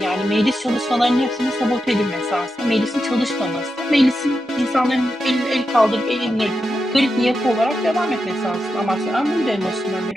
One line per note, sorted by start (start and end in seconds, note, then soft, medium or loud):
0.00 0.55 D#4 medium
0.00 0.55 G#4 medium
0.00 0.55 B4 medium
0.68 0.97 D#4 medium
0.68 0.97 G#4 medium
0.68 0.98 C#5 medium
1.04 1.33 D#4 medium
1.04 1.33 G#4 medium
1.04 1.33 B4 medium
1.39 1.78 D#4 medium
1.39 1.79 G#4 medium
1.39 1.79 B4 loud
1.87 2.46 D#4 medium
1.87 2.46 G#4 medium
1.87 2.46 B4 medium
2.58 2.88 C#4 medium
2.58 2.88 E4 medium
2.58 2.88 B4 medium
2.94 3.23 C#4 medium
2.94 3.24 E4 medium
2.94 3.24 C#5 medium
3.30 3.69 C#4 medium
3.30 3.69 E4 medium
3.30 3.69 B4 loud
3.77 4.36 C#4 medium
3.77 4.36 E4 medium
3.77 4.36 B4 medium
4.49 4.78 C#4 medium
4.49 4.78 E4 medium
4.49 4.78 B4 medium
4.84 5.14 C#4 medium
4.84 5.14 E4 medium
4.84 5.14 B4 medium
5.20 5.59 C#4 medium
5.20 5.60 E4 medium
5.20 5.60 C#5 loud
5.68 6.27 C#4 medium
5.68 6.27 E4 medium
5.68 6.27 B4 medium
6.39 6.59 A3 medium
6.39 6.59 F#4 medium
6.39 6.59 G#4 medium
6.63 6.92 A3 medium
6.63 6.93 F#4 medium
6.63 6.93 G#4 loud
6.99 7.28 A3 medium
6.99 7.28 F#4 medium
6.99 7.28 B4 medium
7.34 7.64 A3 medium
7.34 7.64 F#4 medium
7.34 7.64 G#4 loud
7.70 7.90 A3 medium
7.70 7.90 F#4 medium
7.70 7.90 G#4 medium
7.94 8.23 A3 medium
7.94 8.24 F#4 medium
7.94 8.24 G#4 loud
8.30 8.49 A3 medium
8.30 8.49 F#4 medium
8.30 8.50 G#4 medium
8.54 8.83 A3 medium
8.54 8.83 F#4 medium
8.54 8.83 G#4 loud
8.89 9.19 A3 medium
8.89 9.19 F#4 medium
8.89 9.19 G#4 medium
9.25 9.54 A3 medium
9.25 9.55 F#4 medium
9.25 9.55 G#4 loud
9.61 9.80 A3 medium
9.61 9.80 F#4 medium
9.61 9.81 G#4 loud
9.84 10.11 A3 medium
9.84 10.11 F#4 medium
9.84 10.11 G#4 medium